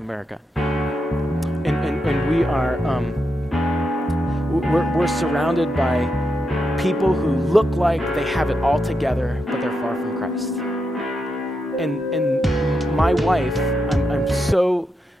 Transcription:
0.56 picked electric bass D2, clean electric guitar D3 A3 C#4 F#4
1.11 picked electric bass D2
1.31 picked electric bass E2
1.67 picked electric bass D2, clean electric guitar A3 C#4 F#4
2.04 picked electric bass A1, clean electric guitar A3 C#4 F#4
2.42 picked electric bass B1
2.79 picked electric bass A1
3.16 picked electric bass C#2
3.51 picked electric bass E2, clean electric guitar E3 B3 D4 G#4
4.08 picked electric bass E2
4.27 picked electric bass C#2
4.63 picked electric bass D2, clean electric guitar B3 D4 G#4
5.00 clean electric guitar E3 B3 D4 G#4
5.74 picked electric bass E2, clean electric guitar E3 B3 D4 G#4
6.13 picked electric bass C#2
6.48 picked electric bass D2, clean electric guitar D3 F#3 A3 C#4
7.06 picked electric bass D2
7.24 picked electric bass E2
7.61 picked electric bass D2
7.98 picked electric bass A1, clean electric guitar F#3 A3 C#4
8.35 picked electric bass B1
8.73 picked electric bass A1
9.10 picked electric bass C#2
9.47 clean electric guitar C3 G3 B3 E4
10.58 clean electric guitar G3 B3 E4
10.95 clean electric guitar C3 G3
11.00 clean electric guitar E4
11.72 soft synth lead C5
12.44 picked electric bass D2, clean electric guitar D3 F#3 A3 C#4, soft synth lead B4, kick, closed hi-hat, crash
12.81 closed hi-hat
12.99 soft synth lead A4, kick
13.17 picked electric bass A1, snare, closed hi-hat
13.36 clean electric guitar F#3 A3 C#4
13.54 picked electric bass B1, clean electric guitar D3 F#3 A3 C#4, soft synth lead C#5, closed hi-hat
13.91 picked electric bass A1, soft synth lead C#5, kick, closed hi-hat
14.29 picked electric bass C#2, clean electric guitar F#3 A3 C#4, closed hi-hat
14.49 kick

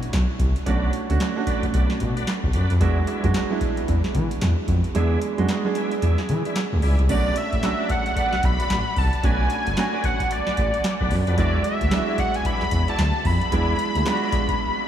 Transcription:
Already playing: grand piano A3 C#4 D4 E4 F#4
0.03 closed hi-hat
0.13 analog synth bass B1, snare, clap, closed hi-hat
0.39 analog synth bass C2, kick, closed hi-hat
0.56 closed hi-hat
0.66 analog synth bass B1, grand piano A3 C#4 D4 F#4, tonewheel organ D4 F#4 A4 B4, kick, closed hi-hat
0.93 closed hi-hat
1.09 analog synth bass D2, grand piano A3 C#4 D4 F#4, closed hi-hat
1.20 snare, clap, closed hi-hat
1.36 grand piano A3 C#4 D4 F#4
1.47 tonewheel organ D4 F#4 A4 B4, kick, closed hi-hat
1.63 kick, closed hi-hat
1.73 analog synth bass B1, tonewheel organ D4 F#4 A4 B4, closed hi-hat
1.90 snare
2.00 analog synth bass B2, kick, closed hi-hat
2.16 tonewheel organ D4 F#4 A4 B4, closed hi-hat
2.27 snare, clap, closed hi-hat
2.44 analog synth bass B1, kick
2.53 analog synth bass F#2, tonewheel organ D4 F#4 A4 B4, closed hi-hat
2.70 analog synth bass F2, closed hi-hat
2.80 analog synth bass E2, grand piano G#3 B3 D4 F#4, tonewheel organ D4 E4 G#4 B4, kick, closed hi-hat
3.07 tonewheel organ D4 E4 G#4 B4, closed hi-hat
3.23 analog synth bass F#2, grand piano G#3 B3 D4 F#4, kick, closed hi-hat
3.34 snare, clap, closed hi-hat
3.50 grand piano G#3 B3 D4 E4
3.61 kick, closed hi-hat
3.77 closed hi-hat
3.88 analog synth bass E2, kick, closed hi-hat
4.04 snare
4.15 analog synth bass E3, kick, closed hi-hat
4.31 closed hi-hat
4.41 analog synth bass E2, snare, clap, closed hi-hat
4.68 analog synth bass F2, kick, closed hi-hat
4.84 closed hi-hat
4.95 analog synth bass E2, grand piano G#3 B3 D4 G#4, tonewheel organ D4 E4 G#4 B4, closed hi-hat
5.22 closed hi-hat
5.38 analog synth bass F#2, grand piano G#3 B3 D4 F#4, closed hi-hat
5.48 snare, clap, closed hi-hat
5.65 grand piano G#3 B3 D4 G#4
5.75 tonewheel organ D4 E4 G#4 B4, closed hi-hat
5.92 closed hi-hat
6.02 analog synth bass E2, tonewheel organ D4 E4 G#4 B4, closed hi-hat
6.18 snare
6.29 analog synth bass E3, closed hi-hat
6.45 tonewheel organ D4 E4 G#4 B4, closed hi-hat
6.56 snare, clap, closed hi-hat
6.72 analog synth bass D2
6.82 analog synth bass C#2, tonewheel organ D4 E4 G#4 B4, open hi-hat
6.99 analog synth bass C2, closed hi-hat
7.09 analog synth bass B1, grand piano A3 C#4 D4 F#4, tonewheel organ D4 F#4 A4 B4, analog synth lead D5, kick, closed hi-hat, crash
7.36 analog synth lead E5, closed hi-hat
7.53 analog synth bass A1, kick, closed hi-hat
7.62 grand piano A3 C#4 D4 F#4, snare, clap, closed hi-hat
7.79 tonewheel organ D4 F#4 A4 B4
7.89 analog synth lead F#5, kick, closed hi-hat
8.06 closed hi-hat
8.16 tonewheel organ D4 F#4 A4 B4, kick, closed hi-hat
8.33 analog synth bass B1, snare
8.43 analog synth bass B1, analog synth lead B5, kick, closed hi-hat
8.59 tonewheel organ D4 F#4 A4 B4, closed hi-hat
8.70 analog synth bass A1, snare, clap, closed hi-hat
8.97 analog synth bass C2, analog synth lead A5, kick, open hi-hat
9.13 closed hi-hat
9.23 analog synth bass B1, grand piano A3 C#4 D4 F#4, tonewheel organ D4 F#4 A4 B4, analog synth lead G#5, kick, closed hi-hat
9.50 closed hi-hat
9.67 analog synth bass F#1, closed hi-hat
9.77 grand piano A3 C#4 D4 F#4, snare, clap, closed hi-hat
9.93 tonewheel organ D4 F#4 A4 B4
10.04 analog synth lead F#5, kick, closed hi-hat
10.20 kick, closed hi-hat
10.31 analog synth lead D5, closed hi-hat
10.47 analog synth bass A1, tonewheel organ D4 F#4 A4 B4, snare
10.57 analog synth bass A1, kick, closed hi-hat
10.74 closed hi-hat
10.84 snare, clap, closed hi-hat
11.00 analog synth bass B1, tonewheel organ D4 F#4 A4 B4, kick
11.11 analog synth bass F#2, open hi-hat
11.27 analog synth bass F2, tonewheel organ D4 F#4 A4 B4, closed hi-hat
11.37 analog synth bass E2, grand piano G#3 B3 D4 F#4, tonewheel organ D4 E4 G#4 B4, analog synth lead D5, kick, closed hi-hat
11.64 analog synth lead E5, closed hi-hat
11.81 analog synth bass D2, kick, closed hi-hat
11.91 grand piano G#3 B3 D4 E4, snare, clap, closed hi-hat
11.98 grand piano F#4
12.07 tonewheel organ D4 E4 G#4 B4
12.18 analog synth lead F#5, kick, closed hi-hat
12.34 analog synth lead G#5, closed hi-hat
12.45 tonewheel organ D4 E4 G#4 B4, analog synth lead B5, kick, closed hi-hat
12.61 analog synth bass E2, snare
12.71 analog synth bass E2, kick, closed hi-hat
12.88 tonewheel organ D4 E4 G#4 B4, analog synth lead A5, closed hi-hat
12.99 analog synth bass D2, snare, clap, closed hi-hat
13.25 analog synth bass F2, analog synth lead B5, kick, open hi-hat
13.41 closed hi-hat
13.52 analog synth bass E2, grand piano G#3 B3 D4 E4, tonewheel organ D4 E4 G#4 B4, kick, closed hi-hat
13.79 closed hi-hat
13.95 analog synth bass D2, closed hi-hat
14.05 grand piano G#3 B3 D4 F4, snare, clap, closed hi-hat
14.13 grand piano F#4
14.22 tonewheel organ D4 E4 G#4 B4
14.32 kick, closed hi-hat
14.49 kick, closed hi-hat

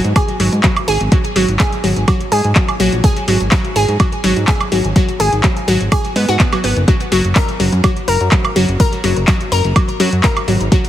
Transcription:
0.04 analog synth bass G#2, closed hi-hat
0.16 synth pluck G#4, kick, closed hi-hat, high woodblock
0.28 closed hi-hat
0.40 analog synth bass G#1, synth pluck F#3, open hi-hat
0.52 analog synth bass G#2, closed hi-hat
0.63 synth pluck F#3, kick, clap, closed hi-hat
0.76 closed hi-hat, high woodblock
0.88 analog synth bass G#1, synth pluck G#4, open hi-hat
1.00 analog synth bass G#1, closed hi-hat
1.12 synth pluck F#3, kick, closed hi-hat
1.24 closed hi-hat
1.36 analog synth bass G#1, synth pluck F#3, open hi-hat
1.48 analog synth bass G#1, closed hi-hat
1.59 synth pluck G#4, kick, clap, closed hi-hat
1.72 closed hi-hat
1.84 analog synth bass G#1, synth pluck F#3, open hi-hat
1.96 analog synth bass G#1, closed hi-hat
2.08 synth pluck F#3, kick, closed hi-hat, high woodblock
2.20 closed hi-hat
2.32 analog synth bass G#2, synth pluck G#4, open hi-hat
2.44 analog synth bass G#2, closed hi-hat
2.55 synth pluck F#3, kick, clap, closed hi-hat
2.68 closed hi-hat, high woodblock
2.80 analog synth bass A#1, synth pluck F#3, open hi-hat
2.92 analog synth bass A#1, closed hi-hat
3.04 synth pluck G#4, kick, closed hi-hat
3.16 closed hi-hat
3.28 analog synth bass G#1, synth pluck F#3, open hi-hat
3.40 analog synth bass G#1, closed hi-hat
3.51 synth pluck F#3, kick, clap, closed hi-hat
3.65 closed hi-hat
3.76 analog synth bass G#1, synth pluck G#4, open hi-hat
3.88 analog synth bass G#2, closed hi-hat
4.00 synth pluck F#3, kick, closed hi-hat, high woodblock
4.12 closed hi-hat
4.24 analog synth bass G#1, synth pluck F#3, open hi-hat
4.37 analog synth bass G#2, closed hi-hat
4.47 synth pluck G#4, kick, clap, closed hi-hat
4.61 closed hi-hat, high woodblock
4.72 analog synth bass G#1, synth pluck F#3, open hi-hat
4.85 analog synth bass G#1, closed hi-hat
4.96 synth pluck F#3, kick, closed hi-hat
5.09 closed hi-hat
5.20 analog synth bass G#1, synth pluck G#4, open hi-hat
5.33 analog synth bass G#1, closed hi-hat
5.43 synth pluck F#3, kick, clap, closed hi-hat
5.57 closed hi-hat
5.68 analog synth bass G#1, synth pluck F#3, open hi-hat
5.80 analog synth bass G#1, closed hi-hat
5.92 synth pluck G#4, kick, closed hi-hat, high woodblock
6.05 closed hi-hat
6.16 analog synth bass G#2, synth pluck B3, open hi-hat
6.28 analog synth bass G#2, synth pluck F#4, closed hi-hat
6.39 synth pluck B3, kick, clap, closed hi-hat
6.52 synth pluck F#3, closed hi-hat, high woodblock
6.64 analog synth bass G#1, synth pluck B3, open hi-hat
6.77 analog synth bass F#1, closed hi-hat
6.88 synth pluck F#3, kick, closed hi-hat
7.00 closed hi-hat
7.12 analog synth bass F#1, synth pluck F#3, open hi-hat
7.24 analog synth bass F#1, closed hi-hat
7.35 synth pluck A#4, kick, clap, closed hi-hat
7.49 closed hi-hat
7.60 analog synth bass F#1, synth pluck F#3, open hi-hat
7.72 analog synth bass F#2, closed hi-hat
7.84 synth pluck F#3, kick, closed hi-hat, high woodblock
7.97 closed hi-hat
8.08 analog synth bass F#1, synth pluck A#4, open hi-hat
8.21 analog synth bass F#2, closed hi-hat
8.32 synth pluck F#3, kick, clap, closed hi-hat
8.45 closed hi-hat, high woodblock
8.56 analog synth bass F#1, synth pluck F#3, open hi-hat
8.69 analog synth bass F#1, closed hi-hat
8.80 synth pluck A#4, kick, closed hi-hat
8.93 closed hi-hat
9.04 analog synth bass F#1, synth pluck F#3, open hi-hat
9.16 analog synth bass F#1, closed hi-hat
9.27 synth pluck F#3, kick, clap, closed hi-hat
9.41 closed hi-hat
9.52 analog synth bass F#1, synth pluck A#4, open hi-hat
9.65 analog synth bass F#1, closed hi-hat
9.76 synth pluck F#3, kick, closed hi-hat, high woodblock
9.89 closed hi-hat
10.00 analog synth bass F#2, synth pluck F#3, open hi-hat
10.13 analog synth bass F#2, closed hi-hat
10.23 synth pluck A#4, kick, clap, closed hi-hat
10.37 closed hi-hat, high woodblock
10.48 analog synth bass G#1, synth pluck F#3, open hi-hat
10.61 analog synth bass G#1, closed hi-hat
10.72 synth pluck F#3, kick, closed hi-hat
10.85 closed hi-hat

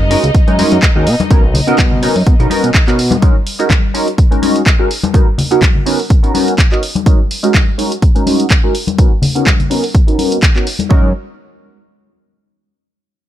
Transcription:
Already playing: analog synth bass F#1, string section D#4 D#5
0.10 analog polysynth G#3 C#4 D#4 F#4 A#4, open hi-hat
0.23 analog synth bass C#2, closed hi-hat, tambourine
0.34 analog synth bass F#2, kick, closed hi-hat, tambourine
0.47 analog synth bass F#2, analog polysynth G#3 C#4 D#4 F#4 A#4, closed hi-hat, tambourine
0.58 analog polysynth G#3 C#4 D#4 F#4 A#4, open hi-hat, high conga
0.72 analog synth bass F#2, closed hi-hat, tambourine
0.82 kick, clap, closed hi-hat, tambourine
0.95 analog synth bass D#2, analog polysynth G#3 C#4 D#4 F#4 A#4, tambourine
1.07 analog synth bass B2, open hi-hat
1.19 closed hi-hat, tambourine, high conga
1.30 analog synth bass B1, analog polysynth B3 C#4 D#4 F#4 A#4, kick, closed hi-hat
1.43 tambourine
1.54 open hi-hat, low conga
1.67 analog synth bass B2, analog polysynth B3 C#4 D#4 F#4 A#4, closed hi-hat, tambourine
1.78 analog synth bass B2, kick, clap, closed hi-hat, tambourine, high conga
1.91 tambourine, low conga
2.02 analog polysynth B3 C#4 D#4 F#4 A#4, open hi-hat
2.16 analog synth bass F#2, open hi-hat, tambourine
2.26 analog synth bass B2, kick, closed hi-hat, tambourine
2.39 analog synth bass B1, analog polysynth B3 C#4 D#4 F#4 A#4, closed hi-hat, tambourine
2.50 analog polysynth B3 C#4 D#4 F#4 A#4, open hi-hat, high conga
2.63 analog synth bass B2, closed hi-hat, tambourine
2.74 kick, clap, closed hi-hat
2.87 analog synth bass B2, analog polysynth B3 C#4 D#4 F#4 A#4, clap, closed hi-hat
2.99 open hi-hat
3.11 closed hi-hat, tambourine, high conga
3.22 analog polysynth G#3 C#4 D#4 F#4 A#4, kick, closed hi-hat, tambourine
3.35 tambourine
3.47 open hi-hat
3.59 analog polysynth G#3 C#4 D#4 F#4 A#4, closed hi-hat, tambourine
3.70 kick, clap, closed hi-hat, tambourine, high conga
3.84 tambourine
3.94 analog polysynth G#3 C#4 D#4 F#4 A#4, open hi-hat
4.07 closed hi-hat, tambourine
4.18 kick, closed hi-hat
4.31 analog polysynth G#3 C#4 D#4 F#4 A#4, closed hi-hat, tambourine
4.42 analog polysynth G#3 C#4 D#4 F#4 A#4, open hi-hat, high conga
4.56 closed hi-hat, tambourine
4.66 kick, clap, closed hi-hat
4.79 analog polysynth G#3 C#4 D#4 F#4 A#4
4.91 open hi-hat
5.03 closed hi-hat, tambourine, high conga
5.13 analog polysynth B3 C#4 D#4 F#4 A#4, kick, closed hi-hat, tambourine
5.27 tambourine
5.38 open hi-hat, low conga
5.51 analog polysynth B3 C#4 D#4 F#4 A#4, closed hi-hat, tambourine
5.62 kick, clap, closed hi-hat, tambourine, high conga
5.75 tambourine, low conga
5.86 analog polysynth B3 C#4 D#4 F#4 A#4, open hi-hat
5.99 open hi-hat, tambourine
6.10 kick, closed hi-hat
6.23 analog polysynth B3 C#4 D#4 F#4 A#4, closed hi-hat
6.34 analog polysynth B3 C#4 D#4 F#4 A#4, open hi-hat, high conga
6.47 closed hi-hat, tambourine
6.58 kick, clap, closed hi-hat
6.71 analog polysynth B3 C#4 D#4 F#4 A#4, clap, tambourine
6.83 open hi-hat
6.95 closed hi-hat, tambourine, high conga
7.06 analog polysynth G#3 C#4 D#4 F#4 A#4, kick, closed hi-hat
7.19 tambourine
7.31 open hi-hat
7.43 analog polysynth G#3 C#4 D#4 F#4 A#4, closed hi-hat
7.54 kick, clap, closed hi-hat, tambourine, high conga
7.68 tambourine
7.78 analog polysynth G#3 C#4 D#4 F#4 A#4, open hi-hat
7.91 closed hi-hat, tambourine
8.02 kick, closed hi-hat, tambourine
8.15 analog polysynth G#3 C#4 D#4 F#4 A#4, closed hi-hat
8.26 analog polysynth G#3 C#4 D#4 F#4 A#4, open hi-hat, high conga
8.40 closed hi-hat, tambourine
8.50 kick, clap, closed hi-hat
8.63 analog polysynth G#3 C#4 D#4 F#4 A#4
8.75 open hi-hat
8.87 closed hi-hat, tambourine, high conga
8.98 analog polysynth B3 C#4 D#4 F#4 A#4, kick, closed hi-hat
9.12 tambourine
9.22 open hi-hat, low conga
9.35 analog polysynth B3 C#4 D#4 F#4 A#4, closed hi-hat, tambourine
9.47 kick, clap, closed hi-hat, tambourine, high conga
9.59 closed hi-hat, tambourine, low conga
9.70 analog polysynth B3 C#4 D#4 F#4 A#4, open hi-hat
9.83 open hi-hat, tambourine
9.95 kick, closed hi-hat
10.07 analog polysynth B3 C#4 D#4 F#4 A#4, closed hi-hat
10.18 analog polysynth B3 C#4 D#4 F#4 A#4, open hi-hat, high conga
10.32 closed hi-hat, tambourine
10.43 kick, clap, closed hi-hat
10.55 analog polysynth B3 C#4 D#4 F#4 A#4, clap
10.67 open hi-hat
10.79 closed hi-hat, tambourine, high conga
10.89 analog synth bass F#2, analog polysynth G#3 C#4 D#4 F#4 A#4, kick

